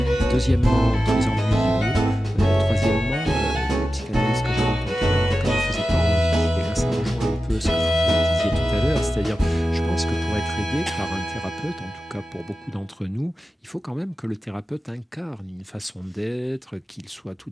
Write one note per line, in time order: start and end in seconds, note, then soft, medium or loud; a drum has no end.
0.00 0.13 C#2 medium
0.05 0.46 F#4 medium
0.05 0.46 B4 medium
0.20 0.57 B1 medium
0.20 0.32 B2 medium
0.20 0.32 F#3 medium
0.20 0.32 B3 medium
0.20 0.32 D#4 medium
0.20 0.32 F#4 medium
0.20 hi-hat pedal medium
0.20 high tom soft
0.34 high tom medium
0.49 floor tom medium
0.63 1.33 A1 medium
0.63 0.87 E3 medium
0.63 0.87 A3 medium
0.63 0.87 C4 medium
0.63 0.87 E4 medium
0.63 0.95 A4 medium
0.63 0.87 A4 medium
0.63 0.95 C5 medium
0.63 brush sweep medium
0.63 kick medium
0.63 snare soft
0.63 crash medium
0.93 1.39 E4 medium
0.93 1.39 A4 medium
1.07 1.19 E3 medium
1.07 1.20 A3 medium
1.07 1.20 C4 medium
1.07 1.20 E4 medium
1.07 1.20 A4 medium
1.07 snare medium
1.07 hi-hat pedal medium
1.36 1.53 B4 medium
1.36 1.53 D#5 medium
1.36 snare soft
1.51 1.88 A1 medium
1.51 1.74 E3 medium
1.51 1.74 A3 medium
1.51 1.74 C4 medium
1.51 1.75 E4 medium
1.51 1.75 A4 medium
1.51 1.83 C5 medium
1.51 1.82 E5 loud
1.51 brush sweep soft
1.51 snare soft
1.81 1.95 D#5 medium
1.81 1.95 F#5 medium
1.95 2.32 G#1 medium
1.95 2.07 E3 medium
1.95 2.07 A3 medium
1.95 2.07 C4 medium
1.95 2.07 E4 medium
1.95 2.08 A4 medium
1.95 snare medium
1.95 hi-hat pedal medium
2.24 snare soft
2.38 3.08 F#1 medium
2.38 2.62 C#3 medium
2.38 2.61 E3 medium
2.38 2.62 A3 medium
2.38 2.62 C#4 medium
2.38 2.62 F#4 medium
2.38 2.70 C#5 medium
2.38 2.71 E5 medium
2.38 brush sweep soft
2.38 snare soft
2.69 3.14 A4 medium
2.69 3.13 C#5 medium
2.82 2.95 C#3 medium
2.82 2.95 E3 medium
2.82 2.95 A3 medium
2.82 2.95 C#4 medium
2.82 2.95 F#4 medium
2.82 snare medium
2.82 hi-hat pedal medium
3.12 3.25 D#5 medium
3.12 3.26 F#5 medium
3.26 3.96 C#2 medium
3.26 3.49 C#3 medium
3.26 3.49 E3 medium
3.26 3.49 A3 medium
3.26 3.49 C#4 medium
3.26 3.49 F#4 medium
3.26 3.56 E5 medium
3.26 3.58 G#5 loud
3.26 brush sweep medium
3.26 snare soft
3.55 3.69 F#5 medium
3.55 3.70 A5 medium
3.69 3.82 C#3 medium
3.69 3.82 E3 medium
3.69 3.82 A3 medium
3.69 3.82 C#4 medium
3.69 3.83 F#4 medium
3.69 snare medium
3.69 hi-hat pedal medium
3.99 snare soft
4.13 4.84 B1 medium
4.13 4.37 B2 medium
4.13 4.37 F#3 medium
4.13 4.37 A3 medium
4.13 4.37 D#4 medium
4.13 4.41 F#4 medium
4.13 4.37 F#4 medium
4.13 4.41 A4 medium
4.13 brush sweep soft
4.13 snare soft
4.43 4.84 D#4 medium
4.43 4.84 F#4 medium
4.57 4.70 B2 medium
4.57 4.70 F#3 medium
4.57 4.70 A3 medium
4.57 4.70 D#4 medium
4.57 4.70 F#4 medium
4.57 snare medium
4.57 hi-hat pedal medium
4.86 5.32 F#4 medium
4.86 5.34 B4 loud
4.86 snare soft
5.01 5.71 F#1 medium
5.01 5.24 B2 medium
5.01 5.24 F#3 medium
5.01 5.24 A3 medium
5.01 5.24 D#4 medium
5.01 5.24 F#4 medium
5.01 brush sweep medium
5.01 snare soft
5.30 5.45 A4 medium
5.30 5.45 C#5 medium
5.30 snare medium
5.45 5.57 B2 medium
5.45 5.57 F#3 medium
5.45 5.57 A3 medium
5.45 5.57 D#4 medium
5.45 5.57 F#4 medium
5.45 5.73 B4 medium
5.45 5.72 D#5 loud
5.45 snare medium
5.45 hi-hat pedal medium
5.74 7.16 B4 medium
5.74 7.16 E5 loud
5.74 snare soft
5.89 6.59 E2 medium
5.89 6.12 E3 medium
5.89 6.12 B3 medium
5.89 6.12 D#4 medium
5.89 6.12 G#4 medium
5.89 brush sweep medium
5.89 snare soft
6.32 6.45 E3 medium
6.32 6.45 B3 medium
6.32 6.45 D#4 medium
6.32 6.45 G#4 medium
6.32 snare medium
6.32 hi-hat pedal medium
6.62 snare soft
6.77 7.47 B1 medium
6.77 6.99 E3 medium
6.77 6.99 B3 medium
6.77 7.00 D#4 medium
6.77 7.00 G#4 medium
6.92 snare medium
7.06 snare medium
7.20 7.32 E3 medium
7.20 7.32 B3 medium
7.20 7.33 D#4 medium
7.20 7.33 G#4 medium
7.20 snare medium
7.20 hi-hat pedal medium
7.50 kick medium
7.50 crash medium
7.64 8.35 E2 medium
7.64 7.87 E3 medium
7.64 7.87 B3 medium
7.64 7.87 D#4 medium
7.64 7.87 G#4 medium
7.64 8.39 B4 loud
7.64 8.41 E5 loud
7.64 brush sweep soft
7.64 snare soft
8.08 8.20 E3 medium
8.08 8.20 B3 medium
8.08 8.20 D#4 medium
8.08 8.20 G#4 medium
8.08 snare medium
8.08 hi-hat pedal medium
8.37 8.52 B4 medium
8.37 8.53 D#5 medium
8.37 snare soft
8.52 9.22 B1 medium
8.52 8.75 E3 medium
8.52 8.75 B3 medium
8.52 8.75 D#4 medium
8.52 8.75 G#4 medium
8.52 9.22 B4 medium
8.52 9.22 E5 medium
8.52 floor tom soft
8.81 floor tom medium
8.95 9.08 E3 medium
8.95 9.08 B3 medium
8.95 9.08 D#4 medium
8.95 9.08 G#4 medium
8.95 snare medium
8.95 hi-hat pedal medium
9.25 snare medium
9.39 12.65 E2 medium
9.39 12.89 E3 medium
9.39 12.90 B3 medium
9.39 12.64 E4 medium
9.39 12.91 G#4 medium
9.39 12.65 G#5 loud
9.39 kick medium
9.39 crash medium
10.13 cross-stick medium